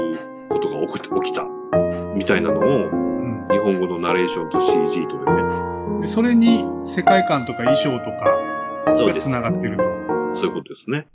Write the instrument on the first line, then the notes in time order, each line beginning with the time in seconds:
upright piano
Already playing: C4 D#4 C5
0.51 G#4
1.11 F#4
1.73 F2 D#5
2.33 G#3
2.48 C#5
2.61 C5
2.92 C4 F4
3.50 C5
4.09 A#4
4.54 F#4
4.68 G#4
5.27 F2 A#4
5.87 G#3
6.46 C#4 F4
7.07 F5
7.66 D#5
8.26 C#5
8.87 D#2 D#5
9.48 F#3
9.79 C5
10.09 A#3 F#4 A#4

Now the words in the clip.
うことが起きた。みたいなのを、うん。日本語のナレーションと CG とでね。で、それに世界観とか衣装とかそうです。が繋がってると。そういうことですね。